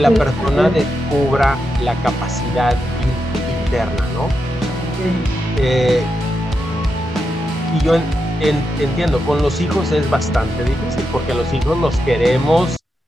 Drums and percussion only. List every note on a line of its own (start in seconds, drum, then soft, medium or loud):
0.16 kick loud
0.16 open hi-hat medium
0.48 kick medium
0.48 open hi-hat medium
0.79 snare loud
0.79 open hi-hat medium
1.11 open hi-hat medium
1.43 kick loud
1.43 open hi-hat medium
1.75 kick medium
1.75 open hi-hat medium
2.07 snare loud
2.07 open hi-hat medium
2.39 open hi-hat medium
2.71 kick loud
2.71 open hi-hat medium
3.03 kick medium
3.03 open hi-hat medium
3.35 snare loud
3.35 open hi-hat medium
3.67 kick medium
3.67 open hi-hat medium
3.98 kick loud
3.98 open hi-hat medium
4.30 kick medium
4.30 open hi-hat medium
4.62 snare loud
4.62 open hi-hat medium
4.94 open hi-hat medium
5.25 kick loud
5.25 crash medium
5.57 kick medium
5.57 open hi-hat medium
5.89 snare loud
5.89 open hi-hat medium
6.21 open hi-hat medium
6.52 kick loud
6.52 open hi-hat medium
6.84 kick medium
6.84 open hi-hat medium
7.16 snare loud
7.16 open hi-hat medium
7.48 open hi-hat medium
7.80 kick loud
7.80 open hi-hat medium
8.12 kick medium
8.12 open hi-hat medium
8.44 snare loud
8.44 open hi-hat medium
8.77 open hi-hat medium
9.08 kick loud
9.08 open hi-hat medium
9.39 kick medium
9.39 open hi-hat medium
9.71 snare loud
9.71 open hi-hat medium
10.03 open hi-hat medium
10.34 kick loud
10.34 open hi-hat medium
10.67 kick medium
10.67 open hi-hat medium
10.98 snare loud
10.98 open hi-hat medium
11.29 open hi-hat medium
11.61 kick loud
11.61 open hi-hat medium
11.93 kick medium
11.93 open hi-hat medium
12.25 snare loud
12.25 open hi-hat medium
12.57 open hi-hat medium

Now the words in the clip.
la persona descubra la capacidad interna, ¿no? Sí. Eh, y yo entiendo, con los hijos es bastante difícil porque los hijos los queremos